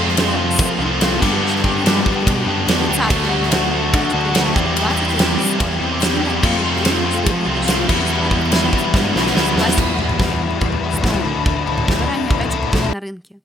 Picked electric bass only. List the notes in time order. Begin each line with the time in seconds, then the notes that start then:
Already playing: F2
0.59 F3
0.79 C2
1.22 G2
2.27 B2
2.46 F#2
2.67 E2
2.88 D2
3.10 D2
3.94 D3
4.13 D2
4.56 E2
5.61 E2
5.81 E2
6.43 F2
7.26 F3
7.47 C2
7.89 E2
8.94 G2
9.15 B1
9.35 D2
9.56 E2
9.78 E2
10.20 E2
10.61 E2
11.04 A1
11.24 D2
11.88 D2
12.30 C2
12.73 B1